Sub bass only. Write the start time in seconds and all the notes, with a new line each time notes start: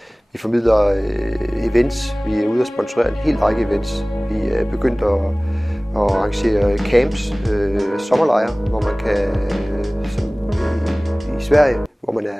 0.65 G#1
3.03 G#1
3.71 G#1
5.07 D#2
5.76 G#1
6.09 G#1
8.48 G#1
9.16 G#1
10.53 D#2
11.22 G#1
11.55 G#1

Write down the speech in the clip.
Vi formidler øh, events. Vi er ude og sponsorere en hel række events. Vi er begyndt at, og arrangere camps, øh, sommerlejre, hvor man kan, som i, i Sverige, hvor man er